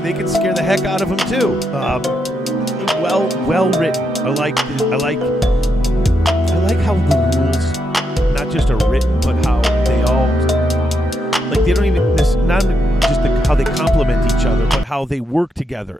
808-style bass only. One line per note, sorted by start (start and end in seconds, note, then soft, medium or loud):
5.42 6.03 E1 loud
6.06 7.71 E2 loud
8.17 8.37 E1 loud
8.59 8.79 E1 loud
8.80 9.13 B1 loud
9.12 9.42 D#2 loud
9.44 10.29 B1 loud
10.28 11.09 D#2 loud
11.55 11.99 B1 loud
11.97 12.09 B2 loud
12.08 12.18 B1 loud
12.18 13.41 E1 loud
13.45 13.65 E1 loud
13.87 14.83 E1 loud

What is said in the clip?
They can scare the heck out of them too. Um, well, well written. I like. The, I like. I like how the rules, not just are written, but how they all, like they don't even not even just the, how they complement each other, but how they work together.